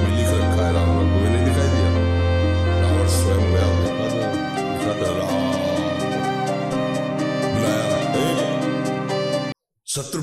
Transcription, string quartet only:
\new Staff \with { instrumentName = "String quartet" } { \clef bass \time 4/4 \key c \dorian \tempo 4 = 126 <c f a ees' g'>1~ | <c f a ees' g'>1 | <c ees g g' c''>1~ | <c ees g g' c''>1~ |
<c ees g g' c''>1 | }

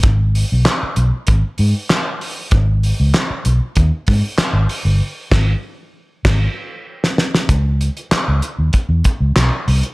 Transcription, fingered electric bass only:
\new Staff \with { instrumentName = "Fingered electric bass" } { \clef bass \time 4/4 \key gis \minor \tempo 4 = 97 gis,,8. b,,16 r8 b,,16 r16 gis,,16 r16 gis,16 r4 r16 | gis,,8. cis,16 r8 b,,16 r16 dis,16 r16 gis,16 r8 gis,,16 r16 g,,16 | r8 gis,,8 r4 gis,,8 r4. | cis,8. r8 cis,16 r16 dis,16 r16 e,16 r16 cis,16 b,,16 r16 bis,,16 r16 | }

